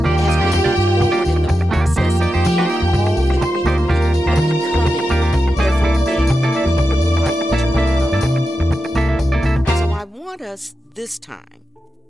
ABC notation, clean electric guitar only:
X:1
M:4/4
L:1/16
Q:1/4=125
K:Fdor
V:1 name="Clean electric guitar"
[B,FGd]2 [B,FGe] [B,FGd] z [B,FGd]2 z2 [B,FGd]2 z3 [B,FGd]2 | [B,EGc]2 [B,EGd] [B,EGc] z [B,EGc] [B,EGd] z6 z [B,EGd]2 | [B,FGd]2 z [B,FGc] z6 [B,FGd] [B,FGd] z2 [B,=E=A=e] [B,EAd] | [B,=E=Ad]2 [B,EA=e] [B,EAd] z [B,EAd] [B,EAe] z6 z [B,EAe]2 |
[B,=E=A=e]2 z [B,EAd] z6 [B,EAe] [B,EAe] z [B,EAd] [B,EAe] z | [B,FGc] z12 z3 |]